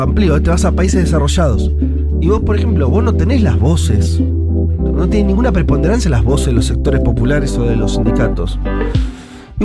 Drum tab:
CP |------x-----x---|------------x---|------x-----x---|----------------|
SD |------o-----o--o|------------o---|------o-----o--o|-----------ro---|
BD |----------------|----------------|----------------|------------o---|